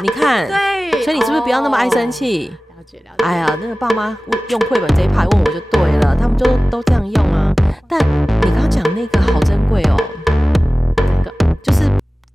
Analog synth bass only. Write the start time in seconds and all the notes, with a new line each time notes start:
4.89 G1
5.31 G1
5.74 D2
6.02 E1
6.45 F#1
6.87 E1
7.15 G1
7.58 G1
8.00 D2
8.29 A1
9.14 B1
9.42 G1
9.84 G1
10.27 D2
10.55 E1
10.98 F#1
11.40 E1
11.68 G1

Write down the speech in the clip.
你看，对，所以你是不是不要那么爱生气？”哦了解了解，哎呀，那个爸妈用绘本这一派问我就对了，他们就都这样用啊。但你刚刚讲那个好珍贵哦，哪个？就是